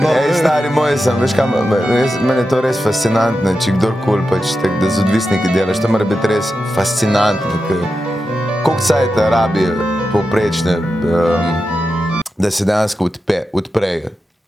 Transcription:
Already playing: harpsichord D4 A4, violin G5
0.08 harpsichord D3, cello D3, oboe A4, violin A5
0.51 harpsichord B2, cello B2, violin F#5
0.74 violin E5
0.90 harpsichord B3 D4 G4
0.94 cello G2, harpsichord G2, oboe G4, violin D5
1.18 violin E5
1.38 cello A2, harpsichord A2, violin F#5
1.61 violin G5
1.81 cello B2, harpsichord B2, violin F#5
2.04 violin E5
2.24 harpsichord C3, cello C3, violin D5
2.46 violin C5
2.67 cello D3, harpsichord D3, oboe B4, violin D5
2.90 violin E5
3.10 harpsichord C3, cello C3, violin D5
3.33 violin B4
3.54 harpsichord B2, cello B2, violin A4, oboe D5
3.77 violin G4
3.98 harpsichord C3, cello C3, violin G4
4.19 violin A4
4.35 harpsichord A3 D4 F#4
4.40 harpsichord D3, cello D3, oboe F#4, violin B4
4.62 violin C5
4.83 harpsichord A2, cello A2, violin D5
5.06 violin E5
5.26 harpsichord F#2, cello F#2, violin F#5
5.48 violin E5
5.69 harpsichord A2, cello A2, violin D5
5.90 violin B4
6.08 harpsichord A3 E4 G4, violin C#5
6.12 harpsichord C#3, cello C#3, oboe A4
6.55 cello B2, harpsichord B2
6.76 violin D5
6.98 harpsichord C#3, cello C#3, oboe G4, violin E5
7.41 cello E3, harpsichord E3, violin C#5
7.62 violin B4
7.80 harpsichord A3 D4 F#4, violin A4
7.84 harpsichord D3, cello D3, oboe F#4
8.05 violin B4
8.26 harpsichord B2, cello B2, violin C5
8.48 violin D5
8.69 harpsichord G2, cello G2, violin C5
8.92 violin B4
9.12 harpsichord E2, cello E2, violin A4
9.34 violin G4
9.54 harpsichord D2, cello D2, violin A4, oboe A4
9.77 violin C5
9.98 cello C2, harpsichord C2, violin B4
10.21 violin A4
10.41 cello E2, harpsichord E2, oboe A4
10.83 cello D2, harpsichord D2, oboe B4
11.21 harpsichord A3 D4 A4
11.25 harpsichord F2, cello F2, oboe A4, violin F5
11.49 violin A5
11.69 harpsichord E2, cello E2, violin B5
11.91 violin C6
12.12 harpsichord D2, cello D2, oboe F4, violin D6

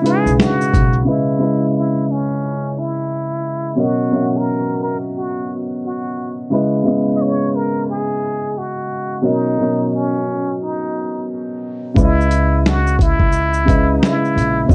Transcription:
Already playing: upright piano G#3 D#4 E4 B4
0.00 upright piano C#3 G#3 D#4
0.04 upright piano E4 B4, muted trumpet G#4, closed hi-hat, shaker
0.26 upright bass B1, shaker
0.39 muted trumpet F#4, finger snap, snare, shaker
0.61 shaker
0.74 upright bass B1, kick, closed hi-hat, shaker
0.93 shaker
1.04 upright piano C#3 G#3 E4 B4 D#5, muted trumpet E4
1.38 upright piano C#3 G#3 E4 B4 D#5
1.76 muted trumpet E4
2.11 muted trumpet C#4
2.79 muted trumpet E4
3.75 upright piano B2 F#3 C#4 A#4 D#5
3.81 muted trumpet F#4
4.11 upright piano B2 F#3 C#4 A#4 E5
4.21 upright piano F#5
4.37 muted trumpet A#4
4.82 muted trumpet A#4
5.17 muted trumpet F#4
5.85 muted trumpet F#4
6.50 upright piano C#3 G#3 E4 B4 D#5
6.83 upright piano C#3 G#3 B3 E4 D#5
7.16 muted trumpet D#5
7.21 muted trumpet C#5
7.55 muted trumpet A#4
7.90 muted trumpet G#4
8.58 muted trumpet F#4
9.21 upright piano B2 F#3 C#4 A#4 D#5
9.26 muted trumpet D#4
9.58 upright piano B2 F#3 C#4 A#4 D#5
9.94 muted trumpet C#4
10.63 muted trumpet D#4
11.94 upright bass C#2, upright piano C#3 G#3 E4 B4 D5, kick, shaker
11.99 muted trumpet E4
12.04 upright piano D#5
12.21 shaker
12.31 closed hi-hat, shaker
12.66 muted trumpet F#4, finger snap, snare, shaker
12.87 shaker
12.99 muted trumpet E4, kick, closed hi-hat, shaker
13.20 upright bass C#2, kick
13.32 shaker
13.54 shaker
13.65 upright piano C#3 G#3 E4 B4 D#5, kick
13.69 closed hi-hat, shaker
13.98 muted trumpet D#4
14.03 muted trumpet E4, finger snap, snare, shaker
14.25 shaker
14.36 upright bass A#1, closed hi-hat, shaker
14.67 upright bass B1, upright piano B2 F#3 C#4 A#4 D#5, kick
14.71 shaker

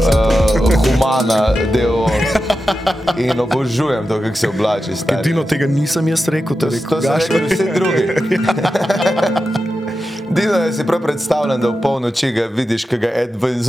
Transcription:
Already playing: 808-style bass E1, kalimba E3, ambient pad A3 E4 B4 E5, synth texture A3 B3
0.02 closed hi-hat
0.12 kalimba A3, kick, closed hi-hat, tambourine
0.30 cross-stick, snare
0.40 kick
0.48 closed hi-hat, tambourine
0.66 808-style bass A1, closed hi-hat
0.71 closed hi-hat
0.84 snare, closed hi-hat
0.94 cross-stick
1.02 closed hi-hat
1.12 tambourine
1.14 tambourine
1.16 kalimba A3, closed hi-hat, tambourine
1.22 tambourine
1.25 tambourine
1.27 tambourine
1.30 tambourine
1.38 closed hi-hat
1.47 808-style bass G1
1.55 synth texture E3 E4, ambient pad A3 E4 B4 C5, synth pluck A4, impact
2.19 synth pluck A4
7.30 kalimba A3, synth texture A4, synth pluck A4, ambient pad E5
7.84 synth pluck G4
8.20 kalimba A3
8.38 kalimba A3
9.02 synth pluck C5
9.28 kalimba A3
9.46 kalimba A3
10.36 kalimba A3
10.54 kalimba A3
11.44 kalimba A3
11.62 kalimba A3

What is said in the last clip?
samo. Uh, humana, del in obožujem to, kako se oblači. Stari. Dino tega nisem jaz rekel, to To, je to so rekli vsi drugi. Dino je si prav predstavljam, da v polnoči ga vidiš, ki ga Ed ven iz